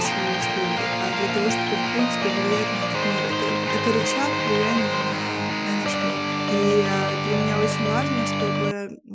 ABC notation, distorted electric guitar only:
X:1
M:4/4
L:1/8
Q:1/4=83
K:Gm
V:1 name="Distorted electric guitar" clef=bass
[B,,F,B,] [B,,F,B,] [B,,F,B,] [B,,F,B,] [B,,F,B,] [B,,F,B,] [B,,F,B,] [B,,F,B,] | [_A,,E,_A,] [A,,E,A,] [A,,E,A,] [A,,E,A,] [A,,E,A,] [A,,E,A,] [A,,E,A,] [A,,E,A,] | [G,,D,G,]8 |]